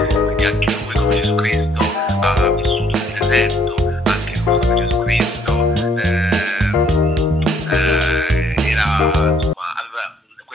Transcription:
0.08 G#1 G#2 D#4 G#4 B4 D5, kick, closed hi-hat
0.16 D#5
0.39 kick, snare, closed hi-hat
0.53 G#1
0.68 snare, closed hi-hat
0.81 muted fingered electric bass stroke
0.95 B1 D#4 G#4 A#4 F5, kick, closed hi-hat
1.02 B4
1.10 snare
1.23 G#2, closed hi-hat
1.52 D#2, closed hi-hat
1.80 B5, snare, closed hi-hat
1.95 D#5 G5
2.08 G2 D5 F5, closed hi-hat
2.23 G1 B4 D#5
2.36 G#1 G#2 F4 G#4 C5 F5, kick, closed hi-hat
2.65 kick, closed hi-hat
2.80 G#1
2.94 snare, closed hi-hat
3.08 muted fingered electric bass stroke
3.21 G1 F4 G#4 C5 F5, closed hi-hat
3.37 snare
3.50 closed hi-hat
3.78 F1, kick, closed hi-hat
4.06 G#1, snare, closed hi-hat
4.21 closed hi-hat
4.35 A1, closed hi-hat
4.47 F4 G#4 C5 F5
4.61 A#1 A#2 F4 A#4 D5 F5, kick, closed hi-hat
4.91 kick, closed hi-hat
5.06 A#1
5.20 snare, closed hi-hat
5.35 muted fingered electric bass stroke, closed hi-hat
5.48 D2 F4 A#4 D5 F5, kick, closed hi-hat
5.76 A#2, closed hi-hat
6.04 F2, closed hi-hat
6.32 snare, closed hi-hat
6.47 closed hi-hat
6.61 G#2, kick, closed hi-hat
6.73 D2 F4 A#4 D5 F5
6.88 D#2 D#3 D#4 G4 A#4 D#5, kick, closed hi-hat
7.17 kick, closed hi-hat
7.31 D#2
7.46 snare, closed hi-hat
7.59 muted fingered electric bass stroke, closed hi-hat
7.72 C2 D#4 G4 A#4 D#5, closed hi-hat
7.88 snare
8.01 closed hi-hat
8.30 A#1, kick, closed hi-hat
8.57 C#2, snare, closed hi-hat
8.72 closed hi-hat
8.85 D2, closed hi-hat
8.99 D#4 G4 A#4 F5
9.14 D#2 D#3 D#4 G4 C5 D#5, kick, closed hi-hat
9.43 kick, closed hi-hat

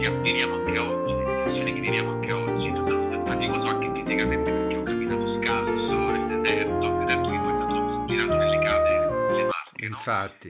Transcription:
Already playing: C3
0.05 F2 C4 D4 A#4
0.25 F2 F3
0.65 F2 C4 D4 A4
0.87 C5
1.05 C2 C3
1.26 G4
1.45 G1 C4 D4 F4 A4
1.66 A1
1.85 A#1 A#2 D4 G4 A#4
2.26 A#1 A#4
2.46 A3 D4 G4
2.66 F2 G4
2.86 A3 D4 G4
3.09 F4
3.26 A#1 G3 C4 D#4
3.46 A1 A2 G4
3.87 A1
4.06 F#3 C4 D#4 A4
4.26 D2 D3
4.46 F#3 C4 D#4
4.87 A1 A#3 F4
5.06 G1 G3 A#4
5.48 G1 A#4
5.67 A#3 F4 A4
5.88 D2 D3 G4
6.08 A#3 F4 A4
6.28 A4
6.47 G1 C4 D#4 G#4
6.67 F1 F3 F4
7.08 F1
7.27 G#3 D4 G#4
7.48 A#1 A#2
7.68 G#3 D4
8.08 A#1 G3 F4
8.29 D#2 D#3 D#5
8.68 D#2 D#5
8.88 G3 D4 F4
9.09 A#1 A#2 C5
9.29 G3 D4 F4

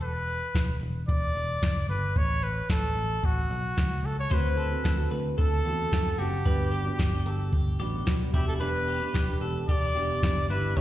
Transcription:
Already playing: E1
0.01 B4, closed hi-hat
0.27 open hi-hat
0.55 E1, kick, snare, closed hi-hat
0.81 E1, open hi-hat
1.08 E1 D5, kick, closed hi-hat
1.35 E1, open hi-hat
1.62 F#1, kick, snare, closed hi-hat
1.89 G1 B4, open hi-hat
2.16 A1 C#5, kick, closed hi-hat
2.43 B4, open hi-hat
2.69 A1 A4, kick, snare, closed hi-hat
2.95 A1, open hi-hat
3.23 A1 F#4, kick, closed hi-hat
3.50 B1, open hi-hat
3.77 C#2, kick, snare, closed hi-hat
4.03 C#2 A4, open hi-hat
4.19 C#5
4.30 D2 D3 A3 C4 F#4 B4 C5, kick, closed hi-hat
4.57 A4, open hi-hat
4.70 A3 C4 F#4
4.84 D2 A4, kick, snare, closed hi-hat
4.97 A3 C4 F#4
5.11 D2 B4, open hi-hat
5.38 D2 A4, kick, closed hi-hat
5.65 E2 D3 A3 C4 F#4 A4, open hi-hat
5.91 F#2 D3 A3 C4 F#4, kick, snare, closed hi-hat
6.18 F#1 D3 A3 C4 F#4 G4, open hi-hat
6.45 G1 G3 B3 D4 B4, kick, closed hi-hat
6.72 G4, open hi-hat
6.85 B3 D4 F#4
6.99 G1 G4, kick, snare, closed hi-hat
7.14 B3 D4
7.25 G1 A4, open hi-hat
7.52 G1 G4, kick, closed hi-hat
7.79 A1 G3 B3 D4 F#4 G4, open hi-hat
8.06 B1 G3 B3 D4 F#4, kick, snare, closed hi-hat
8.32 E1 E3 B3 D4 E4 G4, kick, open hi-hat
8.48 A4
8.60 E3 B3 D4 G4 B4, closed hi-hat
8.88 G4, open hi-hat
9.01 B3 D4 G4
9.14 E1 G4, kick, snare, closed hi-hat
9.28 B3 D4 G4
9.41 E1 A4, open hi-hat
9.68 E1 G4 D5, kick, closed hi-hat
9.95 E1 E3 B3 D4 G4, open hi-hat
10.22 F#1 E3 B3 D4 G4, kick, snare, closed hi-hat
10.49 G1 E3 B3 D4 E4 G4 B4, open hi-hat
10.76 A1 A2 E3 C#5, kick, closed hi-hat

